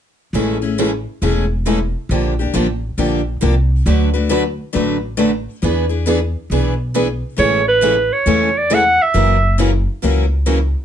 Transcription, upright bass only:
0.33 1.04 A1 medium
1.22 1.92 E1 medium
2.09 2.45 A#1 medium
2.53 2.91 A1 medium
2.97 3.35 A#1 medium
3.42 3.80 C2 medium
3.86 4.57 D2 medium
4.75 5.45 A1 medium
5.63 6.33 E2 medium
6.50 7.21 B1 medium
7.38 8.09 A1 medium
8.26 8.96 E2 medium
9.14 9.85 F#1 medium
10.03 10.73 C#2 medium

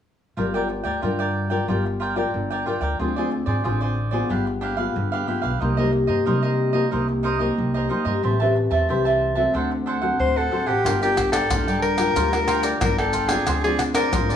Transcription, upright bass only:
0.37 0.79 G1 medium
0.84 0.99 D2 medium
1.03 1.59 G2 medium
1.68 2.24 G1 medium
2.34 2.62 G1 medium
2.81 2.96 D2 medium
2.99 3.41 D2 medium
3.47 3.62 G#2 medium
3.65 4.21 A1 medium
4.30 4.86 G1 medium
4.96 5.24 G1 medium
5.44 5.58 B1 medium
5.62 6.03 C2 medium
6.09 6.23 G2 medium
6.27 6.83 C3 medium
6.92 7.48 C2 medium
7.58 7.86 C2 medium
8.05 8.20 G2 medium
8.24 8.65 A1 medium
8.71 8.86 E2 medium
8.89 9.45 C2 medium
9.54 10.10 D2 medium
10.19 10.47 D2 medium
10.67 10.82 A1 medium
10.85 11.41 G1 medium
11.50 11.68 D2 medium
11.68 12.09 G2 medium
12.16 12.72 D2 medium
12.82 13.37 G1 medium
13.47 14.03 D2 medium
14.13 14.31 G#2 medium
14.30 14.36 A1 medium

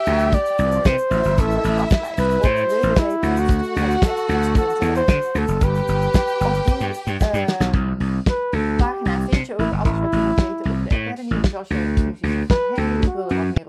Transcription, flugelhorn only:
0.00 0.36 E5 loud
0.34 0.88 D5 loud
0.87 1.42 C5 loud
1.40 1.91 A4 medium
2.18 2.46 B4 loud
2.45 3.00 C5 loud
2.99 3.41 E4 loud
3.39 4.06 F#4 medium
4.04 4.56 A4 loud
4.57 4.93 A4 loud
4.97 5.40 C5 loud
5.38 5.65 A4 loud
5.63 7.21 B4 loud
8.30 8.56 B4 loud
8.55 8.83 A4 loud
8.81 9.33 G4 medium
9.60 9.71 E4 loud
9.86 10.88 E4 loud
12.51 12.80 B4 loud
12.78 13.04 A4 loud
13.07 13.55 F#4 medium

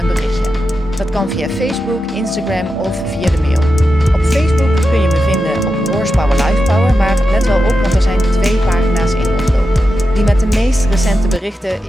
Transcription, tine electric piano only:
0.00 1.15 F3 medium
0.00 1.16 A3 medium
0.00 1.16 C4 medium
0.00 1.17 E4 medium
0.00 1.17 A4 medium
1.19 3.22 G3 medium
1.19 3.23 A#3 medium
1.19 3.23 C4 medium
1.19 3.24 E4 medium
1.23 3.24 A#4 medium
1.72 2.20 G5 medium
2.24 2.72 E5 medium
2.76 3.24 D5 medium
3.25 5.30 C3 medium
3.25 5.29 F3 medium
3.25 5.30 D4 medium
3.25 5.31 E4 medium
3.29 5.31 A4 medium
5.33 6.37 G3 medium
5.33 6.37 A3 medium
5.33 6.37 C#4 medium
5.33 6.38 E4 medium
5.33 6.38 A4 medium
6.37 7.41 F#3 medium
6.37 7.41 A#3 medium
6.37 7.41 C#4 medium
6.37 7.41 F4 medium
6.37 7.42 A#4 medium
7.39 11.36 A3 medium
7.39 11.36 C4 medium
7.39 11.36 E4 medium
7.39 11.36 F4 medium
7.43 7.49 B4 medium
7.50 11.36 C5 medium

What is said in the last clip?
een berichtje. Dat kan via Facebook, Instagram of via de mail. Op Facebook kun je me vinden op Horsepower Lifepower, maar let wel op, want er zijn twee pagina's in omloop. Die met de meest recente berichten